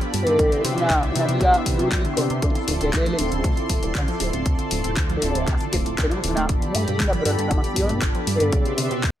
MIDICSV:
0, 0, Header, 1, 6, 480
1, 0, Start_track
1, 0, Tempo, 508475
1, 370, Time_signature, 4, 2, 24, 8
1, 8595, End_track
2, 0, Start_track
2, 0, Title_t, "Analog synth pad"
2, 0, Program_c, 0, 89
2, 0, Note_on_c, 0, 67, 83
2, 0, Note_on_c, 0, 74, 73
2, 0, Note_on_c, 0, 83, 87
2, 351, Note_off_c, 0, 83, 0
2, 352, Note_off_c, 0, 67, 0
2, 368, Note_on_c, 0, 76, 74
2, 368, Note_on_c, 0, 84, 90
2, 371, Note_on_c, 0, 59, 81
2, 2252, Note_off_c, 0, 74, 0
2, 2270, Note_off_c, 0, 76, 0
2, 2271, Note_off_c, 0, 59, 0
2, 2287, Note_on_c, 0, 69, 81
2, 2287, Note_on_c, 0, 74, 76
2, 6091, Note_off_c, 0, 69, 0
2, 6091, Note_off_c, 0, 84, 0
2, 6125, Note_on_c, 0, 67, 81
2, 6125, Note_on_c, 0, 83, 91
2, 8028, Note_off_c, 0, 67, 0
2, 8028, Note_off_c, 0, 83, 0
2, 8044, Note_on_c, 0, 76, 75
2, 8044, Note_on_c, 0, 84, 88
2, 8046, Note_on_c, 0, 59, 81
2, 8595, Note_off_c, 0, 59, 0
2, 8595, Note_off_c, 0, 74, 0
2, 8595, Note_off_c, 0, 76, 0
2, 8595, Note_off_c, 0, 84, 0
2, 8595, End_track
3, 0, Start_track
3, 0, Title_t, "Analog polysynth"
3, 0, Program_c, 1, 90
3, 0, Note_on_c, 1, 59, 91
3, 0, Note_on_c, 1, 62, 83
3, 0, Note_on_c, 1, 65, 83
3, 0, Note_on_c, 1, 69, 100
3, 338, Note_off_c, 1, 59, 0
3, 341, Note_off_c, 1, 62, 0
3, 345, Note_off_c, 1, 65, 0
3, 347, Note_off_c, 1, 69, 0
3, 358, Note_on_c, 1, 59, 74
3, 366, Note_on_c, 1, 62, 72
3, 371, Note_on_c, 1, 64, 71
3, 377, Note_on_c, 1, 67, 83
3, 1056, Note_off_c, 1, 59, 0
3, 1060, Note_off_c, 1, 62, 0
3, 1062, Note_off_c, 1, 64, 0
3, 1065, Note_off_c, 1, 67, 0
3, 1078, Note_on_c, 1, 59, 93
3, 1084, Note_on_c, 1, 62, 84
3, 1091, Note_on_c, 1, 64, 85
3, 1098, Note_on_c, 1, 67, 104
3, 2256, Note_off_c, 1, 59, 0
3, 2259, Note_off_c, 1, 62, 0
3, 2262, Note_off_c, 1, 64, 0
3, 2266, Note_off_c, 1, 67, 0
3, 2279, Note_on_c, 1, 60, 77
3, 2286, Note_on_c, 1, 64, 71
3, 2292, Note_on_c, 1, 65, 70
3, 2299, Note_on_c, 1, 69, 86
3, 2976, Note_off_c, 1, 60, 0
3, 2980, Note_off_c, 1, 64, 0
3, 2983, Note_off_c, 1, 65, 0
3, 2986, Note_off_c, 1, 69, 0
3, 2999, Note_on_c, 1, 60, 92
3, 3004, Note_on_c, 1, 64, 86
3, 3011, Note_on_c, 1, 65, 83
3, 3017, Note_on_c, 1, 69, 103
3, 4176, Note_off_c, 1, 60, 0
3, 4179, Note_off_c, 1, 64, 0
3, 4182, Note_off_c, 1, 65, 0
3, 4185, Note_off_c, 1, 69, 0
3, 4199, Note_on_c, 1, 60, 76
3, 4205, Note_on_c, 1, 64, 70
3, 4211, Note_on_c, 1, 65, 68
3, 4217, Note_on_c, 1, 69, 82
3, 4896, Note_off_c, 1, 60, 0
3, 4899, Note_off_c, 1, 64, 0
3, 4903, Note_off_c, 1, 65, 0
3, 4905, Note_off_c, 1, 69, 0
3, 4920, Note_on_c, 1, 60, 92
3, 4926, Note_on_c, 1, 64, 83
3, 4932, Note_on_c, 1, 65, 85
3, 4939, Note_on_c, 1, 69, 102
3, 5743, Note_off_c, 1, 60, 0
3, 5746, Note_off_c, 1, 64, 0
3, 5750, Note_off_c, 1, 65, 0
3, 5753, Note_off_c, 1, 69, 0
3, 5765, Note_on_c, 1, 60, 78
3, 5770, Note_on_c, 1, 64, 71
3, 5773, Note_on_c, 1, 65, 72
3, 5776, Note_on_c, 1, 69, 85
3, 6098, Note_off_c, 1, 60, 0
3, 6100, Note_off_c, 1, 64, 0
3, 6102, Note_off_c, 1, 65, 0
3, 6103, Note_off_c, 1, 69, 0
3, 6121, Note_on_c, 1, 59, 78
3, 6128, Note_on_c, 1, 62, 72
3, 6134, Note_on_c, 1, 65, 70
3, 6140, Note_on_c, 1, 69, 86
3, 6817, Note_off_c, 1, 59, 0
3, 6821, Note_off_c, 1, 62, 0
3, 6824, Note_off_c, 1, 65, 0
3, 6827, Note_off_c, 1, 69, 0
3, 6841, Note_on_c, 1, 59, 94
3, 6848, Note_on_c, 1, 62, 84
3, 6854, Note_on_c, 1, 65, 84
3, 6859, Note_on_c, 1, 69, 105
3, 8017, Note_off_c, 1, 59, 0
3, 8021, Note_off_c, 1, 62, 0
3, 8024, Note_off_c, 1, 65, 0
3, 8026, Note_off_c, 1, 69, 0
3, 8041, Note_on_c, 1, 59, 77
3, 8048, Note_on_c, 1, 62, 71
3, 8054, Note_on_c, 1, 64, 69
3, 8059, Note_on_c, 1, 67, 85
3, 8595, Note_off_c, 1, 59, 0
3, 8595, Note_off_c, 1, 62, 0
3, 8595, Note_off_c, 1, 64, 0
3, 8595, Note_off_c, 1, 67, 0
3, 8595, End_track
4, 0, Start_track
4, 0, Title_t, "Synth arpeggio sound"
4, 0, Program_c, 2, 84
4, 10, Note_on_c, 2, 53, 100
4, 53, Note_off_c, 2, 53, 0
4, 129, Note_on_c, 2, 55, 78
4, 173, Note_off_c, 2, 55, 0
4, 252, Note_on_c, 2, 50, 77
4, 356, Note_off_c, 2, 50, 0
4, 367, Note_on_c, 2, 47, 97
4, 441, Note_off_c, 2, 47, 0
4, 491, Note_on_c, 2, 48, 74
4, 561, Note_off_c, 2, 48, 0
4, 607, Note_on_c, 2, 50, 77
4, 681, Note_off_c, 2, 50, 0
4, 730, Note_on_c, 2, 47, 101
4, 835, Note_off_c, 2, 47, 0
4, 848, Note_on_c, 2, 48, 82
4, 958, Note_off_c, 2, 48, 0
4, 971, Note_on_c, 2, 50, 101
4, 1013, Note_off_c, 2, 50, 0
4, 1088, Note_on_c, 2, 52, 74
4, 1133, Note_off_c, 2, 52, 0
4, 1210, Note_on_c, 2, 48, 74
4, 1315, Note_off_c, 2, 48, 0
4, 1326, Note_on_c, 2, 47, 100
4, 1401, Note_off_c, 2, 47, 0
4, 1451, Note_on_c, 2, 48, 75
4, 1521, Note_off_c, 2, 48, 0
4, 1568, Note_on_c, 2, 50, 76
4, 1642, Note_off_c, 2, 50, 0
4, 1689, Note_on_c, 2, 47, 100
4, 1795, Note_off_c, 2, 47, 0
4, 1806, Note_on_c, 2, 48, 81
4, 1917, Note_off_c, 2, 48, 0
4, 1930, Note_on_c, 2, 50, 99
4, 1973, Note_off_c, 2, 50, 0
4, 2045, Note_on_c, 2, 52, 77
4, 2091, Note_off_c, 2, 52, 0
4, 2168, Note_on_c, 2, 48, 77
4, 2274, Note_off_c, 2, 48, 0
4, 2286, Note_on_c, 2, 48, 95
4, 2361, Note_off_c, 2, 48, 0
4, 2410, Note_on_c, 2, 50, 77
4, 2481, Note_off_c, 2, 50, 0
4, 2526, Note_on_c, 2, 53, 77
4, 2601, Note_off_c, 2, 53, 0
4, 2648, Note_on_c, 2, 48, 101
4, 2754, Note_off_c, 2, 48, 0
4, 2766, Note_on_c, 2, 50, 82
4, 2877, Note_off_c, 2, 50, 0
4, 2889, Note_on_c, 2, 53, 102
4, 2933, Note_off_c, 2, 53, 0
4, 3007, Note_on_c, 2, 57, 74
4, 3052, Note_off_c, 2, 57, 0
4, 3130, Note_on_c, 2, 50, 73
4, 3235, Note_off_c, 2, 50, 0
4, 3246, Note_on_c, 2, 48, 102
4, 3321, Note_off_c, 2, 48, 0
4, 3369, Note_on_c, 2, 50, 74
4, 3440, Note_off_c, 2, 50, 0
4, 3488, Note_on_c, 2, 53, 78
4, 3562, Note_off_c, 2, 53, 0
4, 3610, Note_on_c, 2, 48, 101
4, 3715, Note_off_c, 2, 48, 0
4, 3726, Note_on_c, 2, 50, 82
4, 3837, Note_off_c, 2, 50, 0
4, 3850, Note_on_c, 2, 53, 100
4, 3893, Note_off_c, 2, 53, 0
4, 3967, Note_on_c, 2, 57, 75
4, 4012, Note_off_c, 2, 57, 0
4, 4089, Note_on_c, 2, 50, 75
4, 4195, Note_off_c, 2, 50, 0
4, 4206, Note_on_c, 2, 48, 96
4, 4281, Note_off_c, 2, 48, 0
4, 4330, Note_on_c, 2, 50, 75
4, 4401, Note_off_c, 2, 50, 0
4, 4447, Note_on_c, 2, 53, 75
4, 4521, Note_off_c, 2, 53, 0
4, 4571, Note_on_c, 2, 48, 99
4, 4676, Note_off_c, 2, 48, 0
4, 4686, Note_on_c, 2, 50, 83
4, 4797, Note_off_c, 2, 50, 0
4, 4810, Note_on_c, 2, 53, 100
4, 4853, Note_off_c, 2, 53, 0
4, 4927, Note_on_c, 2, 57, 74
4, 4972, Note_off_c, 2, 57, 0
4, 5050, Note_on_c, 2, 50, 73
4, 5155, Note_off_c, 2, 50, 0
4, 5168, Note_on_c, 2, 48, 103
4, 5242, Note_off_c, 2, 48, 0
4, 5291, Note_on_c, 2, 50, 75
4, 5361, Note_off_c, 2, 50, 0
4, 5408, Note_on_c, 2, 57, 75
4, 5519, Note_off_c, 2, 57, 0
4, 5530, Note_on_c, 2, 57, 75
4, 5601, Note_off_c, 2, 57, 0
4, 5649, Note_on_c, 2, 60, 80
4, 5722, Note_off_c, 2, 60, 0
4, 5772, Note_on_c, 2, 48, 99
4, 5842, Note_off_c, 2, 48, 0
4, 5889, Note_on_c, 2, 48, 75
4, 5963, Note_off_c, 2, 48, 0
4, 6012, Note_on_c, 2, 57, 100
4, 6116, Note_off_c, 2, 57, 0
4, 6128, Note_on_c, 2, 47, 95
4, 6202, Note_off_c, 2, 47, 0
4, 6252, Note_on_c, 2, 50, 76
4, 6322, Note_off_c, 2, 50, 0
4, 6368, Note_on_c, 2, 53, 74
4, 6442, Note_off_c, 2, 53, 0
4, 6492, Note_on_c, 2, 47, 100
4, 6596, Note_off_c, 2, 47, 0
4, 6608, Note_on_c, 2, 50, 85
4, 6719, Note_off_c, 2, 50, 0
4, 6731, Note_on_c, 2, 53, 99
4, 6774, Note_off_c, 2, 53, 0
4, 6849, Note_on_c, 2, 55, 74
4, 6893, Note_off_c, 2, 55, 0
4, 6972, Note_on_c, 2, 50, 74
4, 7076, Note_off_c, 2, 50, 0
4, 7088, Note_on_c, 2, 47, 100
4, 7162, Note_off_c, 2, 47, 0
4, 7212, Note_on_c, 2, 50, 75
4, 7282, Note_off_c, 2, 50, 0
4, 7329, Note_on_c, 2, 53, 77
4, 7402, Note_off_c, 2, 53, 0
4, 7451, Note_on_c, 2, 47, 100
4, 7556, Note_off_c, 2, 47, 0
4, 7569, Note_on_c, 2, 50, 79
4, 7679, Note_off_c, 2, 50, 0
4, 7691, Note_on_c, 2, 53, 99
4, 7733, Note_off_c, 2, 53, 0
4, 7809, Note_on_c, 2, 55, 77
4, 7853, Note_off_c, 2, 55, 0
4, 7931, Note_on_c, 2, 50, 77
4, 8036, Note_off_c, 2, 50, 0
4, 8048, Note_on_c, 2, 47, 99
4, 8122, Note_off_c, 2, 47, 0
4, 8170, Note_on_c, 2, 48, 76
4, 8241, Note_off_c, 2, 48, 0
4, 8288, Note_on_c, 2, 50, 77
4, 8362, Note_off_c, 2, 50, 0
4, 8411, Note_on_c, 2, 47, 104
4, 8516, Note_off_c, 2, 47, 0
4, 8528, Note_on_c, 2, 48, 85
4, 8595, Note_off_c, 2, 48, 0
4, 8595, End_track
5, 0, Start_track
5, 0, Title_t, "Analog synth bass"
5, 0, Program_c, 3, 38
5, 130, Note_on_c, 3, 43, 76
5, 231, Note_off_c, 3, 43, 0
5, 253, Note_on_c, 3, 43, 80
5, 348, Note_off_c, 3, 43, 0
5, 369, Note_on_c, 3, 36, 93
5, 470, Note_off_c, 3, 36, 0
5, 607, Note_on_c, 3, 48, 102
5, 709, Note_off_c, 3, 48, 0
5, 732, Note_on_c, 3, 48, 82
5, 828, Note_off_c, 3, 48, 0
5, 849, Note_on_c, 3, 36, 96
5, 1047, Note_off_c, 3, 36, 0
5, 1090, Note_on_c, 3, 48, 92
5, 1190, Note_off_c, 3, 48, 0
5, 1214, Note_on_c, 3, 48, 88
5, 1309, Note_off_c, 3, 48, 0
5, 1329, Note_on_c, 3, 36, 86
5, 1430, Note_off_c, 3, 36, 0
5, 1568, Note_on_c, 3, 48, 85
5, 1670, Note_off_c, 3, 48, 0
5, 1694, Note_on_c, 3, 48, 91
5, 1789, Note_off_c, 3, 48, 0
5, 1808, Note_on_c, 3, 36, 93
5, 1910, Note_off_c, 3, 36, 0
5, 2052, Note_on_c, 3, 48, 80
5, 2152, Note_off_c, 3, 48, 0
5, 2174, Note_on_c, 3, 48, 82
5, 2269, Note_off_c, 3, 48, 0
5, 2288, Note_on_c, 3, 38, 96
5, 2390, Note_off_c, 3, 38, 0
5, 2531, Note_on_c, 3, 26, 104
5, 2631, Note_off_c, 3, 26, 0
5, 2656, Note_on_c, 3, 26, 80
5, 2750, Note_off_c, 3, 26, 0
5, 2769, Note_on_c, 3, 38, 97
5, 2967, Note_off_c, 3, 38, 0
5, 3011, Note_on_c, 3, 26, 89
5, 3111, Note_off_c, 3, 26, 0
5, 3134, Note_on_c, 3, 26, 85
5, 3229, Note_off_c, 3, 26, 0
5, 3248, Note_on_c, 3, 38, 91
5, 3350, Note_off_c, 3, 38, 0
5, 3488, Note_on_c, 3, 26, 82
5, 3590, Note_off_c, 3, 26, 0
5, 3610, Note_on_c, 3, 26, 95
5, 3707, Note_off_c, 3, 26, 0
5, 3729, Note_on_c, 3, 38, 93
5, 3830, Note_off_c, 3, 38, 0
5, 3970, Note_on_c, 3, 26, 77
5, 4071, Note_off_c, 3, 26, 0
5, 4093, Note_on_c, 3, 26, 80
5, 4188, Note_off_c, 3, 26, 0
5, 4208, Note_on_c, 3, 38, 93
5, 4310, Note_off_c, 3, 38, 0
5, 4449, Note_on_c, 3, 26, 101
5, 4550, Note_off_c, 3, 26, 0
5, 4573, Note_on_c, 3, 26, 80
5, 4668, Note_off_c, 3, 26, 0
5, 4688, Note_on_c, 3, 38, 96
5, 4886, Note_off_c, 3, 38, 0
5, 4929, Note_on_c, 3, 26, 92
5, 5030, Note_off_c, 3, 26, 0
5, 5052, Note_on_c, 3, 26, 84
5, 5148, Note_off_c, 3, 26, 0
5, 5169, Note_on_c, 3, 38, 78
5, 5270, Note_off_c, 3, 38, 0
5, 5409, Note_on_c, 3, 26, 83
5, 5510, Note_off_c, 3, 26, 0
5, 5533, Note_on_c, 3, 26, 81
5, 5628, Note_off_c, 3, 26, 0
5, 5649, Note_on_c, 3, 38, 82
5, 5750, Note_off_c, 3, 38, 0
5, 5890, Note_on_c, 3, 26, 84
5, 5990, Note_off_c, 3, 26, 0
5, 6013, Note_on_c, 3, 26, 93
5, 6108, Note_off_c, 3, 26, 0
5, 6129, Note_on_c, 3, 31, 93
5, 6230, Note_off_c, 3, 31, 0
5, 6369, Note_on_c, 3, 43, 101
5, 6470, Note_off_c, 3, 43, 0
5, 6494, Note_on_c, 3, 43, 81
5, 6589, Note_off_c, 3, 43, 0
5, 6609, Note_on_c, 3, 31, 96
5, 6807, Note_off_c, 3, 31, 0
5, 6848, Note_on_c, 3, 43, 93
5, 6950, Note_off_c, 3, 43, 0
5, 6972, Note_on_c, 3, 43, 88
5, 7068, Note_off_c, 3, 43, 0
5, 7088, Note_on_c, 3, 31, 89
5, 7190, Note_off_c, 3, 31, 0
5, 7329, Note_on_c, 3, 43, 85
5, 7430, Note_off_c, 3, 43, 0
5, 7451, Note_on_c, 3, 43, 95
5, 7547, Note_off_c, 3, 43, 0
5, 7569, Note_on_c, 3, 31, 94
5, 7670, Note_off_c, 3, 31, 0
5, 7808, Note_on_c, 3, 43, 78
5, 7909, Note_off_c, 3, 43, 0
5, 7933, Note_on_c, 3, 43, 79
5, 8029, Note_off_c, 3, 43, 0
5, 8049, Note_on_c, 3, 36, 95
5, 8150, Note_off_c, 3, 36, 0
5, 8287, Note_on_c, 3, 48, 102
5, 8389, Note_off_c, 3, 48, 0
5, 8413, Note_on_c, 3, 48, 83
5, 8508, Note_off_c, 3, 48, 0
5, 8529, Note_on_c, 3, 36, 99
5, 8595, Note_off_c, 3, 36, 0
5, 8595, End_track
6, 0, Start_track
6, 0, Title_t, "Drums"
6, 12, Note_on_c, 9, 42, 36
6, 106, Note_off_c, 9, 42, 0
6, 129, Note_on_c, 9, 46, 86
6, 224, Note_off_c, 9, 46, 0
6, 252, Note_on_c, 9, 42, 36
6, 346, Note_off_c, 9, 42, 0
6, 369, Note_on_c, 9, 36, 111
6, 370, Note_on_c, 9, 42, 63
6, 463, Note_off_c, 9, 36, 0
6, 465, Note_off_c, 9, 42, 0
6, 493, Note_on_c, 9, 42, 38
6, 587, Note_off_c, 9, 42, 0
6, 610, Note_on_c, 9, 46, 96
6, 704, Note_off_c, 9, 46, 0
6, 734, Note_on_c, 9, 42, 36
6, 828, Note_off_c, 9, 42, 0
6, 848, Note_on_c, 9, 36, 108
6, 848, Note_on_c, 9, 42, 63
6, 851, Note_on_c, 9, 39, 104
6, 943, Note_off_c, 9, 36, 0
6, 943, Note_off_c, 9, 42, 0
6, 945, Note_off_c, 9, 39, 0
6, 973, Note_on_c, 9, 42, 38
6, 1067, Note_off_c, 9, 42, 0
6, 1091, Note_on_c, 9, 46, 85
6, 1185, Note_off_c, 9, 46, 0
6, 1214, Note_on_c, 9, 42, 38
6, 1308, Note_off_c, 9, 42, 0
6, 1328, Note_on_c, 9, 36, 111
6, 1329, Note_on_c, 9, 42, 62
6, 1331, Note_on_c, 9, 39, 33
6, 1422, Note_off_c, 9, 36, 0
6, 1423, Note_off_c, 9, 42, 0
6, 1426, Note_off_c, 9, 39, 0
6, 1453, Note_on_c, 9, 42, 36
6, 1548, Note_off_c, 9, 42, 0
6, 1568, Note_on_c, 9, 36, 53
6, 1568, Note_on_c, 9, 46, 98
6, 1662, Note_off_c, 9, 36, 0
6, 1663, Note_off_c, 9, 46, 0
6, 1692, Note_on_c, 9, 42, 38
6, 1787, Note_off_c, 9, 42, 0
6, 1808, Note_on_c, 9, 36, 112
6, 1810, Note_on_c, 9, 42, 62
6, 1812, Note_on_c, 9, 39, 106
6, 1902, Note_off_c, 9, 36, 0
6, 1904, Note_off_c, 9, 42, 0
6, 1907, Note_off_c, 9, 39, 0
6, 1933, Note_on_c, 9, 42, 39
6, 2027, Note_off_c, 9, 42, 0
6, 2050, Note_on_c, 9, 46, 83
6, 2144, Note_off_c, 9, 46, 0
6, 2172, Note_on_c, 9, 42, 36
6, 2266, Note_off_c, 9, 42, 0
6, 2288, Note_on_c, 9, 36, 109
6, 2288, Note_on_c, 9, 42, 64
6, 2382, Note_off_c, 9, 42, 0
6, 2383, Note_off_c, 9, 36, 0
6, 2411, Note_on_c, 9, 42, 39
6, 2505, Note_off_c, 9, 42, 0
6, 2528, Note_on_c, 9, 46, 93
6, 2622, Note_off_c, 9, 46, 0
6, 2651, Note_on_c, 9, 42, 38
6, 2745, Note_off_c, 9, 42, 0
6, 2767, Note_on_c, 9, 42, 65
6, 2768, Note_on_c, 9, 36, 109
6, 2770, Note_on_c, 9, 39, 114
6, 2862, Note_off_c, 9, 36, 0
6, 2862, Note_off_c, 9, 42, 0
6, 2864, Note_off_c, 9, 39, 0
6, 2891, Note_on_c, 9, 42, 40
6, 2985, Note_off_c, 9, 42, 0
6, 3008, Note_on_c, 9, 46, 85
6, 3102, Note_off_c, 9, 46, 0
6, 3132, Note_on_c, 9, 42, 39
6, 3226, Note_off_c, 9, 42, 0
6, 3248, Note_on_c, 9, 36, 109
6, 3250, Note_on_c, 9, 42, 63
6, 3342, Note_off_c, 9, 36, 0
6, 3344, Note_off_c, 9, 42, 0
6, 3373, Note_on_c, 9, 42, 38
6, 3467, Note_off_c, 9, 42, 0
6, 3488, Note_on_c, 9, 36, 54
6, 3488, Note_on_c, 9, 46, 98
6, 3582, Note_off_c, 9, 36, 0
6, 3582, Note_off_c, 9, 46, 0
6, 3612, Note_on_c, 9, 42, 40
6, 3707, Note_off_c, 9, 42, 0
6, 3728, Note_on_c, 9, 36, 111
6, 3728, Note_on_c, 9, 42, 65
6, 3730, Note_on_c, 9, 39, 110
6, 3822, Note_off_c, 9, 36, 0
6, 3822, Note_off_c, 9, 42, 0
6, 3825, Note_off_c, 9, 39, 0
6, 3852, Note_on_c, 9, 42, 38
6, 3946, Note_off_c, 9, 42, 0
6, 3966, Note_on_c, 9, 46, 83
6, 4060, Note_off_c, 9, 46, 0
6, 4091, Note_on_c, 9, 42, 39
6, 4185, Note_off_c, 9, 42, 0
6, 4208, Note_on_c, 9, 36, 111
6, 4208, Note_on_c, 9, 42, 68
6, 4302, Note_off_c, 9, 42, 0
6, 4303, Note_off_c, 9, 36, 0
6, 4330, Note_on_c, 9, 42, 41
6, 4425, Note_off_c, 9, 42, 0
6, 4446, Note_on_c, 9, 46, 93
6, 4541, Note_off_c, 9, 46, 0
6, 4571, Note_on_c, 9, 42, 39
6, 4665, Note_off_c, 9, 42, 0
6, 4687, Note_on_c, 9, 42, 66
6, 4688, Note_on_c, 9, 36, 109
6, 4689, Note_on_c, 9, 39, 114
6, 4781, Note_off_c, 9, 42, 0
6, 4783, Note_off_c, 9, 36, 0
6, 4784, Note_off_c, 9, 39, 0
6, 4810, Note_on_c, 9, 42, 41
6, 4905, Note_off_c, 9, 42, 0
6, 4928, Note_on_c, 9, 46, 87
6, 5022, Note_off_c, 9, 46, 0
6, 5053, Note_on_c, 9, 42, 40
6, 5147, Note_off_c, 9, 42, 0
6, 5169, Note_on_c, 9, 36, 112
6, 5169, Note_on_c, 9, 42, 68
6, 5171, Note_on_c, 9, 39, 35
6, 5263, Note_off_c, 9, 36, 0
6, 5263, Note_off_c, 9, 42, 0
6, 5265, Note_off_c, 9, 39, 0
6, 5291, Note_on_c, 9, 42, 39
6, 5386, Note_off_c, 9, 42, 0
6, 5407, Note_on_c, 9, 46, 100
6, 5408, Note_on_c, 9, 36, 57
6, 5501, Note_off_c, 9, 46, 0
6, 5503, Note_off_c, 9, 36, 0
6, 5532, Note_on_c, 9, 42, 40
6, 5627, Note_off_c, 9, 42, 0
6, 5648, Note_on_c, 9, 36, 110
6, 5648, Note_on_c, 9, 42, 65
6, 5650, Note_on_c, 9, 39, 115
6, 5742, Note_off_c, 9, 42, 0
6, 5743, Note_off_c, 9, 36, 0
6, 5745, Note_off_c, 9, 39, 0
6, 5772, Note_on_c, 9, 42, 41
6, 5866, Note_off_c, 9, 42, 0
6, 5888, Note_on_c, 9, 46, 86
6, 5982, Note_off_c, 9, 46, 0
6, 6012, Note_on_c, 9, 42, 39
6, 6106, Note_off_c, 9, 42, 0
6, 6127, Note_on_c, 9, 42, 65
6, 6129, Note_on_c, 9, 36, 116
6, 6222, Note_off_c, 9, 42, 0
6, 6223, Note_off_c, 9, 36, 0
6, 6252, Note_on_c, 9, 42, 41
6, 6346, Note_off_c, 9, 42, 0
6, 6369, Note_on_c, 9, 46, 100
6, 6463, Note_off_c, 9, 46, 0
6, 6492, Note_on_c, 9, 42, 39
6, 6586, Note_off_c, 9, 42, 0
6, 6608, Note_on_c, 9, 36, 116
6, 6608, Note_on_c, 9, 42, 66
6, 6610, Note_on_c, 9, 39, 118
6, 6702, Note_off_c, 9, 42, 0
6, 6703, Note_off_c, 9, 36, 0
6, 6705, Note_off_c, 9, 39, 0
6, 6731, Note_on_c, 9, 42, 40
6, 6825, Note_off_c, 9, 42, 0
6, 6848, Note_on_c, 9, 46, 89
6, 6943, Note_off_c, 9, 46, 0
6, 6973, Note_on_c, 9, 42, 40
6, 7067, Note_off_c, 9, 42, 0
6, 7088, Note_on_c, 9, 36, 117
6, 7088, Note_on_c, 9, 42, 67
6, 7183, Note_off_c, 9, 36, 0
6, 7183, Note_off_c, 9, 42, 0
6, 7212, Note_on_c, 9, 42, 39
6, 7306, Note_off_c, 9, 42, 0
6, 7328, Note_on_c, 9, 46, 106
6, 7329, Note_on_c, 9, 36, 57
6, 7422, Note_off_c, 9, 46, 0
6, 7423, Note_off_c, 9, 36, 0
6, 7451, Note_on_c, 9, 42, 41
6, 7545, Note_off_c, 9, 42, 0
6, 7567, Note_on_c, 9, 42, 65
6, 7569, Note_on_c, 9, 36, 120
6, 7569, Note_on_c, 9, 39, 116
6, 7661, Note_off_c, 9, 42, 0
6, 7663, Note_off_c, 9, 36, 0
6, 7664, Note_off_c, 9, 39, 0
6, 7691, Note_on_c, 9, 42, 39
6, 7786, Note_off_c, 9, 42, 0
6, 7809, Note_on_c, 9, 46, 85
6, 7903, Note_off_c, 9, 46, 0
6, 7931, Note_on_c, 9, 42, 40
6, 8026, Note_off_c, 9, 42, 0
6, 8047, Note_on_c, 9, 42, 64
6, 8048, Note_on_c, 9, 36, 121
6, 8142, Note_off_c, 9, 42, 0
6, 8143, Note_off_c, 9, 36, 0
6, 8170, Note_on_c, 9, 42, 39
6, 8265, Note_off_c, 9, 42, 0
6, 8287, Note_on_c, 9, 46, 103
6, 8381, Note_off_c, 9, 46, 0
6, 8410, Note_on_c, 9, 42, 37
6, 8504, Note_off_c, 9, 42, 0
6, 8528, Note_on_c, 9, 42, 63
6, 8529, Note_on_c, 9, 36, 118
6, 8531, Note_on_c, 9, 39, 118
6, 8595, Note_off_c, 9, 36, 0
6, 8595, Note_off_c, 9, 39, 0
6, 8595, Note_off_c, 9, 42, 0
6, 8595, End_track
0, 0, End_of_file